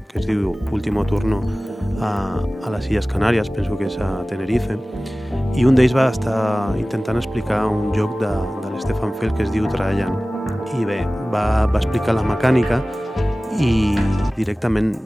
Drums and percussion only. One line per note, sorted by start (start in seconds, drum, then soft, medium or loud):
8.84 cabasa soft
8.99 cabasa soft
9.27 cabasa medium
9.39 cabasa soft
9.53 cabasa soft
9.65 finger snap medium
9.81 cabasa medium
9.93 cabasa soft
10.08 cabasa soft
10.35 cabasa medium
10.47 finger snap medium
10.47 cabasa soft
10.62 cabasa soft
10.89 cabasa medium
11.01 cabasa soft
11.16 cabasa soft
11.43 cabasa medium
11.55 cabasa soft
11.70 cabasa soft
11.97 cabasa medium
12.09 cabasa soft
12.24 cabasa soft
12.51 cabasa medium
12.63 finger snap medium
12.63 cabasa soft
12.78 cabasa soft
13.05 cabasa medium
13.16 cabasa soft
13.32 cabasa soft
13.58 cabasa medium
13.70 cabasa soft
13.86 cabasa soft
13.97 finger snap medium
14.12 cabasa medium
14.24 cabasa soft